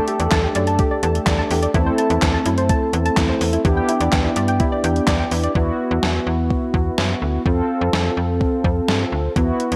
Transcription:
Already playing: analog polysynth A3 D4 G4 A4
0.08 synth arpeggio sound G4, closed hi-hat
0.20 fm bass E2, synth arpeggio sound D5, closed hi-hat
0.31 fm bass E2, synth arpeggio sound A5, kick, snare, clap, closed hi-hat
0.43 synth arpeggio sound G4
0.55 fm bass F#2, synth arpeggio sound D5, closed hi-hat
0.67 synth arpeggio sound A5, closed hi-hat
0.79 synth arpeggio sound G4, kick, closed hi-hat
0.91 synth arpeggio sound D5
1.03 fm bass E2, synth arpeggio sound A5, closed hi-hat
1.15 closed hi-hat
1.27 fm bass E2, synth arpeggio sound D5, kick, snare, clap, closed hi-hat
1.39 synth arpeggio sound A5
1.51 fm bass E2, synth arpeggio sound G4, open hi-hat
1.62 synth arpeggio sound D5, closed hi-hat
1.74 fm bass E2, analog polysynth A3 C4 E4 A4, synth arpeggio sound E4, kick, closed hi-hat
1.86 synth arpeggio sound C5
1.98 synth arpeggio sound A5, closed hi-hat
2.10 fm bass E2, synth arpeggio sound E4, closed hi-hat
2.22 fm bass E2, kick, snare, clap, closed hi-hat
2.34 synth arpeggio sound A5
2.46 fm bass F#2, synth arpeggio sound E4, closed hi-hat
2.58 synth arpeggio sound C5, closed hi-hat
2.69 synth arpeggio sound A5, kick, closed hi-hat
2.93 fm bass E2, closed hi-hat
3.05 synth arpeggio sound A5, closed hi-hat
3.17 fm bass E2, synth arpeggio sound E4, kick, snare, clap, closed hi-hat
3.29 synth arpeggio sound C5
3.41 fm bass E2, open hi-hat
3.53 synth arpeggio sound E4, closed hi-hat
3.65 fm bass E2, analog polysynth B3 D4 E4 G4, kick, closed hi-hat
3.77 synth arpeggio sound G5
3.89 synth arpeggio sound E4, closed hi-hat
4.00 fm bass E2, synth arpeggio sound D5, closed hi-hat
4.12 fm bass E2, synth arpeggio sound G5, kick, snare, clap, closed hi-hat
4.24 synth arpeggio sound E4
4.36 fm bass G2, synth arpeggio sound D5, closed hi-hat
4.48 synth arpeggio sound G5, closed hi-hat
4.60 synth arpeggio sound E4, kick, closed hi-hat
4.72 synth arpeggio sound D5
4.84 fm bass E2, synth arpeggio sound G5, closed hi-hat
4.96 closed hi-hat
5.07 fm bass E2, synth arpeggio sound D5, kick, snare, clap, closed hi-hat
5.20 synth arpeggio sound G5
5.31 fm bass E2, synth arpeggio sound E4, open hi-hat
5.43 synth arpeggio sound D5, closed hi-hat
5.55 fm bass E2, analog polysynth B3 E4 F#4, kick
5.91 fm bass E2
6.03 fm bass E2, snare
6.27 fm bass E2
6.50 kick
6.74 fm bass E2, kick
6.98 fm bass F#2, snare
7.22 fm bass D2
7.46 fm bass F2, analog polysynth C4 F4 A4, kick
7.81 fm bass F2
7.93 fm bass F2, snare
8.17 fm bass F2
8.41 kick
8.64 fm bass F2, kick
8.88 fm bass G2, snare
9.12 fm bass D2
9.36 fm bass E2, analog polysynth B3 E4 F#4, kick, closed hi-hat
9.60 closed hi-hat
9.72 fm bass E2, closed hi-hat

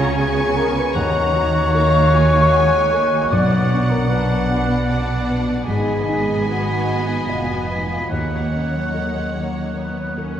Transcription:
Already playing: felt piano C#2 C#4 C#5 G#5, double bass section C#2, cello section C#3, harp C#3 G#3 C#4 G#4 C#5 G#5, viola section C#4, french horn section F4, clarinet C#5, flute F5, oboe G#5, violin section A#5 C#6
0.00 harp C#6
0.17 viola section B3, french horn section G#4, felt piano C#5, violin section G#5 C#6, flute G#5, harp G#5
0.38 harp C#5
0.57 felt piano G#4, harp G#4, french horn section A#4, flute A#5
0.76 harp C#4, french horn section B4, flute B5
0.95 felt piano D#2, double bass section D#2, harp D#3, cello section D#3, viola section A#3, french horn section C#5, clarinet D#5, oboe F#5, violin section F#5 A#5, flute C#6
1.16 harp A#3
1.35 harp D#4, felt piano F#4
1.55 harp F#4
1.75 felt piano A#4, harp A#4, violin section F5 A#5
1.95 harp D#5
2.14 felt piano F#4, violin section G#5
2.34 harp A#5
2.53 viola section G#3, felt piano F#5, harp F#5, violin section G#5
2.93 viola section A#3, felt piano A#4, harp A#4
3.13 harp F#4
3.32 double bass section B1, felt piano B1, harp B2, cello section B2, viola section B3, clarinet D5, french horn section D5, violin section F#5, flute D6
3.52 harp F#3
3.70 harp D4, felt piano D4, french horn section C#5, flute C#6
3.90 harp F#4, french horn section A#4, flute A#5
4.10 viola section D4, harp B4, french horn section B4, felt piano B4, violin section F#5, flute B5
4.30 harp D5
4.50 viola section D4, harp F#5, felt piano F#5
4.69 harp B5
4.89 viola section D4, felt piano D5, violin section D5 F#5, harp F#5
5.08 harp D5
5.29 harp B4, felt piano B4
5.48 harp F#4
5.67 double bass section G#1, felt piano G#2, cello section G#2, harp G#2, viola section B3, french horn section G#4, clarinet D#5, violin section D#5 G#5, flute G#5, oboe B5
5.88 harp D#3
6.08 harp D#4, felt piano D#4
6.27 harp G#4
6.46 french horn section F#4, harp B4, felt piano B4, flute F#5
6.68 harp D#5
6.88 harp G#5, felt piano G#5
7.08 french horn section D#4, flute D#5, harp B5
7.27 double bass section F1, cello section F2, french horn section F4, felt piano D#5, flute F5, harp G#5
7.50 french horn section F#4, harp D#5, flute F#5
7.68 french horn section D#4, felt piano B4, harp B4, flute D#5
7.90 french horn section F4, harp G#4, flute F5
8.10 felt piano D#2, double bass section D#2, cello section D#2, harp D#3, viola section A#3, french horn section D#4, clarinet C#5, violin section C#5 F#5, flute D#5, oboe F#5
8.32 harp A#3
8.53 felt piano C#4, harp C#4
8.74 harp F#3
8.94 viola section G#3, felt piano A#4, harp A#4
9.16 harp C#5
9.36 viola section A#3, felt piano F#5
9.57 harp A#5
9.77 viola section B3, felt piano C#5
9.97 harp C#5
10.18 viola section C#4, harp A#4, felt piano A#4

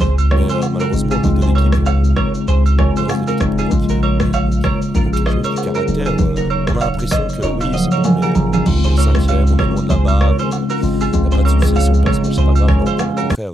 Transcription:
Already playing: tine electric piano C#3 G#3 C4 F4
0.00 sub bass C#2, clean electric guitar G#4 C5, kick, shaker
0.18 high agogo, shaker
0.30 tine electric piano C#3 G#3 C4 F4, clean electric guitar A#4 C#5, cross-stick
0.49 clean electric guitar G#4 C5, high agogo, shaker
0.62 low woodblock, shaker
0.80 clean electric guitar F#4 A#4, high agogo, shaker
0.92 sub bass G#1, tine electric piano C#3 G#3 C4 D#4, shaker
1.11 clean electric guitar F4 G#4, high agogo, shaker
1.23 sub bass C#2, tine electric piano C#3 G#3 C4 F4, kick, shaker
1.42 clean electric guitar G#4 C5, shaker
1.55 clean electric guitar A#4 C#5, high agogo
1.72 kick, cross-stick, shaker
1.86 clean electric guitar C#5 F5, high agogo, low woodblock, shaker
2.04 shaker
2.16 clean electric guitar A#4 C#5, kick, cross-stick, high agogo
2.34 shaker
2.47 sub bass C#2, clean electric guitar G#4 C5, shaker
2.66 high agogo, shaker
2.77 tine electric piano C#3 G#3 C4 F4 G#5, clean electric guitar A#4 C#5, kick, cross-stick
2.96 clean electric guitar G#4 C5, high agogo, shaker
3.09 tine electric piano F5, cross-stick, low woodblock, shaker
3.27 clean electric guitar F#4 A#4, high agogo, shaker
3.39 sub bass F1, tine electric piano C#3 G#3 C4 D#4 C#5, kick, cross-stick, shaker
3.58 clean electric guitar F4 G#4, high agogo, shaker
3.70 sub bass A#1, tine electric piano C#3 G#3 A#3 F4, kick, shaker
3.89 clean electric guitar F#4 A#4, shaker
4.03 clean electric guitar A#4 C#5, high agogo
4.20 kick, cross-stick, shaker
4.33 clean electric guitar C#5 F5, high agogo, low woodblock, shaker
4.52 shaker
4.64 clean electric guitar A#4 C#5, kick, cross-stick, high agogo
4.82 shaker
4.95 sub bass A#1, tine electric piano C#4 F4, clean electric guitar F4 A#4, kick, shaker
5.13 tine electric piano F4 G#4, high agogo, shaker
5.26 clean electric guitar C5 D#5, cross-stick
5.44 tine electric piano A#4, clean electric guitar A#4 C#5, high agogo, shaker
5.56 tine electric piano G#4 C5, low woodblock, shaker
5.74 clean electric guitar F#4 A#4, tine electric piano A#4 C#5, high agogo, shaker
5.86 sub bass D#1, tine electric piano C#3 F#3 A#3 D#4, shaker
6.06 clean electric guitar F4 G#4, high agogo, shaker
6.18 sub bass D#1, kick, shaker
6.36 clean electric guitar F#4 A#4, shaker
6.50 clean electric guitar A#4 C#5, high agogo
6.67 kick, cross-stick, shaker
6.81 clean electric guitar C#5 F5, high agogo, low woodblock, shaker
6.99 shaker
7.11 clean electric guitar C5 D#5, tine electric piano C#5, kick, cross-stick, high agogo, shaker
7.29 shaker
7.42 sub bass D#1, clean electric guitar A#4 C#5, tine electric piano D#5, high tom, shaker
7.60 tine electric piano F5, high tom, high agogo, shaker
7.72 tine electric piano C#3 F3 F#3 A#3 F#5, clean electric guitar C5 D#5, shaker
7.91 clean electric guitar A#4 C#5, high agogo, shaker
8.04 tine electric piano F#4 A#4 G#5, mid tom, low woodblock, shaker
8.22 tine electric piano F4 G#4, clean electric guitar F#4 A#4, high agogo, shaker
8.35 sub bass G#1, tine electric piano C#4 F4 A#5, floor tom, shaker
8.53 tine electric piano C4 D#4, clean electric guitar F4 G#4, floor tom, high agogo, shaker
8.65 sub bass C#2, tine electric piano C#3 G#3 C4 F4, ambient pad C#3 G#3 F4, kick, crash, shaker
8.84 clean electric guitar G#4 C5, shaker
8.97 clean electric guitar A#4 C#5, high agogo
9.14 tine electric piano C#3 G#3 C4 F4, kick, cross-stick, shaker
9.28 clean electric guitar C#5 F5, high agogo, shaker
9.47 shaker
9.59 clean electric guitar A#4 C#5, kick, cross-stick, high agogo
9.77 shaker
9.90 sub bass C#2, clean electric guitar G#4 C5, kick, shaker
10.08 high agogo, shaker
10.21 clean electric guitar A#4 C#5, cross-stick
10.39 clean electric guitar G#4 C5, high agogo, shaker
10.51 low woodblock, shaker
10.70 clean electric guitar F#4 A#4, high agogo, shaker
10.81 sub bass G#1, tine electric piano C#3 G#3 C4 F4, shaker
11.01 clean electric guitar F4 G#4, high agogo, shaker
11.12 sub bass C#2, tine electric piano C#3 G#3 C4 F4, kick, shaker
11.31 clean electric guitar G#4 C5, shaker
11.45 clean electric guitar A#4 C#5, high agogo
11.61 tine electric piano C#3 G#3 C4 G#4, kick, cross-stick, shaker
11.76 clean electric guitar C#5 F5, high agogo, shaker
11.94 shaker
12.06 clean electric guitar A#4 C#5, kick, cross-stick, high agogo
12.24 shaker
12.37 sub bass C#2, clean electric guitar G#4 C5, shaker
12.55 high agogo, shaker
12.68 clean electric guitar A#4 C#5, tine electric piano G#5, kick, cross-stick
12.86 clean electric guitar G#4 C5, tine electric piano F5, high agogo, shaker
12.99 tine electric piano F5, cross-stick, low woodblock, shaker
13.17 clean electric guitar F#4 A#4, tine electric piano C#5, high agogo, shaker
13.29 sub bass F1, tine electric piano C#3 G#3 C4 D#4, kick, cross-stick, shaker

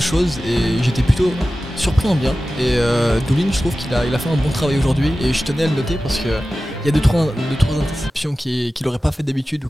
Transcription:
Already playing: distorted electric guitar F2 C3 F3
0.13 distorted electric guitar F2 C3 F3, kick, ride
0.35 distorted electric guitar F2 C3 F3, ride
0.57 distorted electric guitar F2 C3 F3, kick, snare, ride
0.78 distorted electric guitar F2 C3 F3, ride
0.99 distorted electric guitar F2 C3 F3, kick, ride
1.20 distorted electric guitar F2 C3 F3, ride
1.41 distorted electric guitar F2 C3 F3, kick, snare, ride
1.62 distorted electric guitar F2 C3 F3, ride
1.83 distorted electric guitar G2 D3 G3, kick, ride
2.05 distorted electric guitar G2 D3 G3, ride
2.25 distorted electric guitar G2 D3 G3, kick, snare, ride
2.47 distorted electric guitar G2 D3 G3, ride
2.66 distorted electric guitar G2 D3 G3, kick, ride
2.89 distorted electric guitar G2 D3 G3, ride
3.09 distorted electric guitar G2 D3 G3, kick, snare, ride
3.32 distorted electric guitar G2 D3 G3, ride
3.52 distorted electric guitar E2 B2 E3, kick, ride
3.73 distorted electric guitar E2 B2 E3, ride
3.96 distorted electric guitar E2 B2 E3, kick, snare, ride
4.17 distorted electric guitar E2 B2 E3, ride
4.39 distorted electric guitar E2 B2 E3, kick, snare
4.49 snare
4.62 distorted electric guitar E2 B2 E3
4.70 high tom
4.81 distorted electric guitar E2 B2 E3, kick, mid tom
5.02 distorted electric guitar E2 B2 E3, floor tom
5.13 floor tom
5.24 distorted electric guitar A2 A3, kick, snare, crash
5.59 distorted electric guitar A2
5.65 distorted electric guitar G2 G3, electric slide guitar E5, snare, crash
5.79 distorted electric guitar A2
5.87 electric slide guitar D5, kick
5.99 distorted electric guitar A2
6.08 distorted electric guitar A2 A3, kick, snare, crash
6.31 electric slide guitar C5, kick
6.51 distorted electric guitar C3 C4, electric slide guitar G4, snare, crash
6.62 muted distorted electric guitar stroke
6.73 distorted electric guitar A2, electric slide guitar C5
6.94 distorted electric guitar A2 A3, electric slide guitar A4, kick, snare, crash
7.07 distorted electric guitar A2
7.17 distorted electric guitar A2
7.37 distorted electric guitar C3 C4, electric slide guitar E5, snare, crash
7.59 electric slide guitar D5, kick
7.71 muted distorted electric guitar stroke
7.80 distorted electric guitar E3 E4, kick, snare, crash
8.02 distorted electric guitar A2, electric slide guitar C5, kick

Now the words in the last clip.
choses et j'étais plutôt surpris en bien. Et euh, Doulin je trouve qu'il a il a fait un bon travail aujourd'hui. Et je tenais à le noter parce que il y a deux trois deux trois interceptions qui qu'il aurait pas fait d'habitude ou